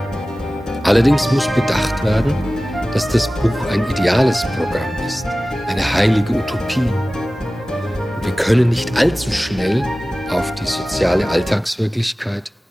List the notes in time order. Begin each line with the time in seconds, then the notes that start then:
Already playing: G2
0.12 F2 D3 F3 B3 D4 G4
0.27 B3 D4 G4
0.39 D#2 D3 F3 B3 D4 G4
0.66 D2 D3 F3 B3 D4 G4
0.93 C2 C3 G3 A#3 D#4 G4
1.10 D#5 A#5 C6 D#6
1.20 A#1 C3 G3 A#3 D#4 G4 D5 D6
1.35 A#3 D#4 G4 C5 D#5 G5 C6
1.47 G#1 C3 G3 A#3 D#4 G4
1.74 G1 C3 G3 A#3 D#4 G4 A#4 D#5 G5 A#5
2.01 F1 F3 C4 D#4 A4
2.28 F#1 F3 C4 D#4 A4
2.44 C4 D#4 A4
2.55 G1 F3 C4 D#4 A4 A5
2.73 F5
2.82 A1 F3 C4 D#4 A4
2.86 D5
3.01 D#5
3.08 A#1 D3 F3 A#3 D4 G#4 D5
3.27 F4
3.35 C2 D3 F3 A#3 D4 G#4
3.52 A#3 D4 G#4 C5, muted upright bass stroke
3.62 D2 D3 F3 A#3 D4 G#4 D5
3.80 D#5
3.90 F2 D3 F3 A#3 D4 G#4 F5
4.07 G5
4.16 A#2 D3 F3 A#3 D4 G#4 G#5
4.34 F5
4.43 G2 D3 F3 A#3 D4 G#4 G5
4.59 A#3 D4 G#4 G#5
4.70 F2 F3 C4 D#4 A4 A5
4.97 C3 F3 C4 D#4 A4
5.24 A#2 D3 F3 A#3 D4 G#4 F5
5.50 A#1 D3 F3 A#3 D4 G#4 G#5
5.67 A#3 D4 G#4
5.77 C2 D3 F3 A#3 D4 G#4 G5
5.94 F5
6.05 A#1 D3 F3 A#3 D4 G#4
6.32 D#2 D#3 A#3 C#4 G4 A#4 D#5
6.52 D#5
6.59 F2 D#3 A#3 C#4 G4 A#4
6.71 C5
6.75 C#4 G4 A#4
6.86 G2 D#3 A#3 C#4 G4 A#4
7.07 C#5
7.13 A#2 D#3 A#3 C#4 G4 A#4
7.26 C5
7.40 A#2 D3 F3 A#3 D4 G#4 A#4
7.58 C5
7.68 G2 D3 F3 A#3 D4 G#4 D5
7.83 A#3 D4 G#4 C5
7.95 G#2 D3 F3 A#3 D4 G#4 A#4
8.21 G2 D3 F3 A#3 D4 G#4
8.37 muted upright bass stroke
8.49 F2 F3 C4 D#4 G#4
8.76 C2 F3 C4 D#4 G#4
8.92 C4 D#4 G#4
9.03 A#1 D3 F3 A#3 D4 G#4
9.30 D2 D3 F3 A#3 D4 G#4
9.57 D#2 D#3 A#3 C#4 G4 A#4 G5
9.74 G#5
9.84 A#1 D#3 A#3 C#4 G4 A#4 A#5
10.00 C#4 G4 A#4
10.11 G1 D#3 A#3 C#4 G4 A#4 G5
10.27 F5, muted upright bass stroke
10.38 G#1 D#3 A#3 C#4 G4 A#4
10.65 A#1 D#3 A#3 C#4 G4 A#4 D#5
10.83 D#5
10.91 C2 D#3 A#3 C#4 G4 A#4
11.03 C5
11.07 C#4 G4 A#4
11.19 C#2 D#3 A#3 C#4 G4 A#4
11.39 C#5
11.46 D#2 D#3 A#3 C#4 G4 A#4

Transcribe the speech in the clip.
Allerdings muss bedacht werden, dass das Buch ein ideales Programm ist, eine heilige Utopie. Und wir können nicht allzu schnell auf die soziale Alltagswirklichkeit